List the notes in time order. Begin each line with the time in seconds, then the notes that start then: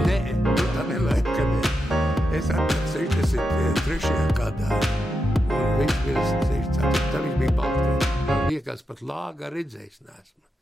Already playing: C#3 G#3 F4 C5
0.05 A#1 A#3, kick
0.31 A#1
0.45 C#4 G#4 A#4 C5
0.58 A#2, kick, snare, clap
0.99 A#1
1.11 kick
1.25 C#4 G#4 A#4 C5
1.38 A#1
1.64 C#2, kick, snare, clap
1.90 D#2 D#3 G3 C#4 D#4 G4 A#4 C#5
2.17 D#2, kick
2.44 D#2
2.58 D#4 G4 A#4 C5
2.70 D#3, kick, snare, clap
3.11 F2, clap
3.23 kick
3.37 D#4 G4 A#4 C#5
3.50 D#2
3.77 C#2, kick, snare, clap
4.03 D#2 D#4 G4 A#4 C#5
4.17 D#2
4.30 G#1 D#3 F3 G#3 C4 F4, kick
4.56 G#1
4.70 D#4 F4 G#4 C5
4.82 G#2, kick, snare, clap
5.24 G#1
5.36 kick
5.50 D#4 F4 G#4 C5
5.62 G#1
5.89 C2, kick, snare, clap
6.15 G#1 D#4 F4 G#4 C5
6.42 C#2 C#3 C5, kick
6.69 C#2
6.82 C#4 F4 G#4 C5
6.95 C#3, kick, snare, clap
7.36 C#2
7.48 kick
7.62 C#4 F4 G#4 C5
7.75 C#2
8.01 C6, kick, snare, clap
8.15 C2
8.28 G1 C#4 F4 G#4 C#5
8.42 F1